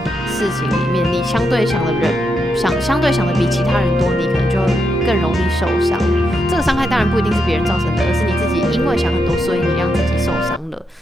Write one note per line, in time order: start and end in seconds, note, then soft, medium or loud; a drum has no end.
0.05 0.64 A#1 loud
0.05 5.29 C3 medium
0.05 2.67 G#3 medium
0.05 7.93 A#3 medium
0.05 0.39 D#4 medium
0.05 10.56 F4 medium
0.05 kick medium
0.05 crash medium
0.40 1.04 G4 medium
0.71 1.00 A#1 medium
0.71 1.40 C5 medium
0.71 snare medium
0.71 closed hi-hat medium
1.04 1.48 A#1 medium
1.04 1.70 F4 medium
1.04 kick medium
1.38 1.69 A#4 medium
1.38 kick medium
1.38 closed hi-hat medium
1.70 2.00 A#1 medium
1.70 2.06 G#4 medium
1.70 2.03 G5 medium
2.03 2.32 A#1 medium
2.03 2.35 F4 medium
2.03 2.72 A#4 medium
2.03 snare loud
2.03 closed hi-hat medium
2.36 2.66 A#1 medium
2.36 2.69 F4 medium
2.69 3.27 C2 medium
2.69 10.56 G3 medium
2.69 3.02 D#4 medium
2.69 3.05 D#5 medium
2.69 kick medium
2.69 closed hi-hat medium
3.03 3.68 G4 medium
3.03 3.72 D5 medium
3.35 3.65 C2 medium
3.35 snare loud
3.35 closed hi-hat medium
3.69 4.12 C2 medium
3.69 4.34 F4 medium
3.69 4.04 C5 medium
4.01 kick medium
4.01 closed hi-hat medium
4.06 4.72 A#4 medium
4.34 4.63 C2 loud
4.34 4.68 G4 medium
4.34 kick medium
4.67 4.97 C2 medium
4.67 5.00 F4 medium
4.67 snare loud
4.67 closed hi-hat medium
4.72 5.16 G4 medium
5.01 5.30 D2 medium
5.01 5.34 F4 medium
5.33 5.91 D#2 loud
5.33 10.56 A#2 medium
5.33 5.67 D#4 medium
5.33 kick medium
5.33 closed hi-hat medium
5.67 6.33 G4 medium
6.00 6.29 D#2 loud
6.00 snare loud
6.00 closed hi-hat medium
6.33 6.76 D#2 medium
6.33 6.99 F4 medium
6.33 kick medium
6.66 kick medium
6.66 closed hi-hat medium
6.98 7.27 D#2 medium
6.98 7.31 G4 medium
7.31 7.61 D#2 medium
7.31 7.64 F4 medium
7.31 snare loud
7.31 closed hi-hat medium
7.64 7.93 D2 loud
7.64 7.98 F4 medium
7.97 8.55 D#2 loud
7.97 10.56 C4 medium
7.97 8.31 D#4 medium
7.97 8.67 D5 medium
7.97 kick medium
7.97 closed hi-hat medium
8.31 8.96 G4 medium
8.63 8.92 D#2 loud
8.63 9.32 A#4 medium
8.63 snare loud
8.63 closed hi-hat medium
8.96 9.39 D#2 medium
8.96 9.62 F4 medium
9.29 kick medium
9.29 closed hi-hat medium
9.33 10.26 A#4 medium
9.61 9.91 D#2 medium
9.61 9.95 G4 medium
9.66 9.98 C5 medium
9.95 10.29 D#2 loud
9.95 10.26 F4 medium
9.95 snare loud
9.95 closed hi-hat medium
9.99 10.56 D5 medium
10.27 10.56 G#1 loud
10.27 10.56 F4 medium